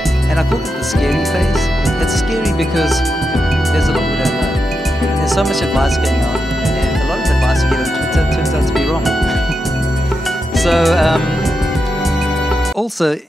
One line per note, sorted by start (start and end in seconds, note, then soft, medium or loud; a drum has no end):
0.00 0.91 C3 medium
0.00 0.91 F#3 medium
0.00 0.96 A3 medium
0.00 0.96 C4 medium
0.00 0.91 E4 loud
0.00 0.96 E4 medium
0.00 0.96 F#4 medium
0.00 0.35 E5 loud
0.00 12.73 F#6 medium
0.05 0.52 C2 medium
0.05 open hi-hat medium
0.05 muted conga medium
0.05 shaker medium
0.23 shaker soft
0.36 shaker soft
0.52 0.63 A1 medium
0.52 cross-stick medium
0.52 muted conga soft
0.65 0.98 C5 medium
0.65 open hi-hat medium
0.65 shaker medium
0.82 low conga medium
0.82 shaker soft
0.92 1.43 E2 loud
0.92 5.71 D3 medium
0.92 5.71 E3 medium
0.92 1.81 G3 medium
0.92 1.81 B3 medium
0.92 5.71 E4 medium
0.92 kick loud
0.92 shaker soft
0.96 1.82 D4 medium
0.96 1.83 F#4 medium
0.96 1.56 D5 loud
1.12 muted conga medium
1.12 high conga medium
1.12 claves medium
1.25 open hi-hat medium
1.25 shaker medium
1.42 1.81 E1 medium
1.42 shaker soft
1.55 1.88 E5 loud
1.55 cross-stick medium
1.55 muted conga medium
1.55 shaker soft
1.82 3.30 G3 medium
1.82 3.31 B3 medium
1.82 kick medium
1.82 open hi-hat medium
1.82 high conga loud
1.86 3.33 F#3 loud
1.86 3.32 D4 medium
1.86 2.46 F#5 loud
1.86 low conga loud
1.86 shaker medium
2.02 2.13 E2 medium
2.02 shaker soft
2.15 kick loud
2.15 muted conga medium
2.15 shaker soft
2.45 2.92 D2 medium
2.45 open hi-hat medium
2.45 shaker medium
2.61 muted conga medium
2.61 claves medium
2.61 shaker soft
2.76 3.38 G5 loud
2.76 shaker soft
2.91 3.03 B1 medium
2.91 cross-stick medium
3.05 open hi-hat medium
3.05 shaker medium
3.21 muted conga medium
3.21 low conga medium
3.21 shaker soft
3.32 3.83 E2 medium
3.32 4.20 G3 medium
3.32 4.21 B3 medium
3.32 kick loud
3.36 4.22 D4 medium
3.36 4.23 F#4 medium
3.36 3.98 F#5 loud
3.36 shaker soft
3.51 high conga loud
3.51 claves medium
3.65 open hi-hat medium
3.65 muted conga soft
3.65 shaker medium
3.82 4.21 E1 medium
3.82 shaker soft
3.95 4.59 E5 loud
3.95 cross-stick medium
3.95 shaker soft
4.22 4.97 G3 medium
4.22 4.98 B3 medium
4.22 4.99 D4 medium
4.22 open hi-hat medium
4.22 high conga medium
4.22 low conga medium
4.22 shaker medium
4.27 5.00 F#4 medium
4.27 muted conga medium
4.42 4.53 E2 medium
4.42 shaker soft
4.55 5.16 D5 medium
4.55 kick loud
4.55 shaker soft
4.71 muted conga soft
4.71 claves medium
4.85 5.32 D2 medium
4.85 open hi-hat medium
4.85 claves medium
4.85 shaker medium
5.00 5.41 G3 medium
5.00 5.42 B3 medium
5.00 5.42 D4 medium
5.00 5.43 G4 medium
5.00 shaker soft
5.16 shaker soft
5.31 5.42 B1 medium
5.31 cross-stick medium
5.31 muted conga medium
5.44 5.71 G3 medium
5.44 5.72 B3 medium
5.44 5.72 D4 medium
5.44 5.73 G4 medium
5.44 5.79 E5 medium
5.44 open hi-hat medium
5.44 shaker medium
5.61 low conga medium
5.61 shaker soft
5.72 6.21 D2 loud
5.72 10.51 C3 medium
5.72 10.51 F#3 medium
5.72 6.60 A3 medium
5.72 6.61 C4 medium
5.72 10.51 E4 medium
5.72 kick loud
5.72 shaker soft
5.76 6.62 E4 medium
5.76 6.63 F#4 loud
5.76 6.06 F#5 loud
5.91 muted conga medium
5.91 high conga medium
5.91 claves medium
6.05 6.98 E5 medium
6.05 open hi-hat medium
6.05 shaker medium
6.21 6.61 A1 medium
6.21 shaker soft
6.35 cross-stick medium
6.35 shaker soft
6.51 muted conga medium
6.62 8.10 A3 medium
6.62 8.11 C4 medium
6.62 kick medium
6.62 open hi-hat medium
6.62 high conga loud
6.62 low conga medium
6.66 8.13 F#3 loud
6.66 8.12 E4 medium
6.66 shaker medium
6.82 6.92 D2 medium
6.82 shaker soft
6.95 7.58 A5 loud
6.95 kick loud
6.95 muted conga medium
6.95 shaker soft
7.25 7.71 C2 medium
7.25 open hi-hat medium
7.25 shaker medium
7.42 claves medium
7.42 shaker soft
7.56 7.88 G5 loud
7.56 muted conga medium
7.56 shaker soft
7.71 7.82 A1 medium
7.71 cross-stick medium
7.85 8.46 F#5 loud
7.85 open hi-hat medium
7.85 shaker medium
8.01 muted conga soft
8.01 low conga medium
8.01 shaker soft
8.12 8.62 D2 loud
8.12 9.00 A3 medium
8.12 9.01 C4 medium
8.12 9.02 E4 medium
8.12 kick loud
8.16 9.03 F#4 medium
8.16 shaker soft
8.31 high conga medium
8.31 claves medium
8.45 open hi-hat medium
8.45 shaker medium
8.61 9.01 A1 medium
8.61 muted conga medium
8.61 shaker soft
8.75 8.90 E5 loud
8.75 cross-stick medium
8.75 shaker soft
9.02 10.50 A3 medium
9.02 10.51 C4 medium
9.02 open hi-hat medium
9.02 muted conga medium
9.02 high conga medium
9.02 low conga medium
9.06 10.52 E4 medium
9.06 10.53 F#4 medium
9.06 9.92 F#5 loud
9.06 shaker medium
9.21 9.32 D2 medium
9.21 shaker soft
9.35 kick loud
9.35 shaker soft
9.52 claves medium
9.65 10.11 C2 medium
9.65 open hi-hat medium
9.65 muted conga medium
9.65 shaker medium
9.83 shaker soft
9.96 shaker soft
10.11 10.22 A1 medium
10.11 cross-stick medium
10.11 muted conga soft
10.25 10.40 F#5 loud
10.25 open hi-hat medium
10.25 shaker medium
10.42 low conga medium
10.42 shaker soft
10.52 11.03 E2 loud
10.52 12.73 D3 medium
10.52 11.40 G3 medium
10.52 12.73 G3 medium
10.52 11.41 B3 medium
10.52 12.73 F#5 medium
10.52 kick loud
10.56 11.43 D4 medium
10.56 11.43 F#4 medium
10.56 10.88 E5 loud
10.56 shaker soft
10.71 muted conga medium
10.71 high conga medium
10.71 claves medium
10.85 11.18 D5 loud
10.85 open hi-hat loud
10.85 shaker medium
11.02 11.41 E1 medium
11.02 shaker soft
11.15 11.78 C5 loud
11.15 cross-stick medium
11.15 muted conga soft
11.15 shaker soft
11.42 12.73 B2 medium
11.42 12.73 G3 medium
11.42 kick medium
11.42 open hi-hat medium
11.42 high conga medium
11.42 low conga medium
11.46 12.73 D4 medium
11.46 12.73 F#4 loud
11.46 shaker medium
11.61 11.72 E2 medium
11.61 shaker soft
11.75 12.73 B4 loud
11.75 kick loud
11.75 muted conga medium
11.75 shaker soft
12.05 12.52 D2 medium
12.05 open hi-hat medium
12.05 shaker medium
12.21 muted conga medium
12.21 claves medium
12.21 shaker soft
12.36 shaker soft
12.51 12.62 B1 loud
12.51 cross-stick medium
12.65 open hi-hat medium
12.65 shaker medium